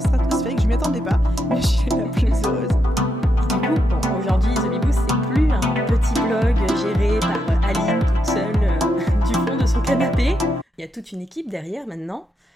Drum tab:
HH |--x---x---x---x-|--x---x---x---x-|--x---x---x---x-|--x---x---x---x-|
SD |----------------|----------------|----------------|-------r--------|
BD |o---o---o---o---|o---o---o---o---|o---o---o---o---|o---o---o---o---|

HH |--x---x---x---x-|
SD |-------r--------|
BD |o---o---o---o---|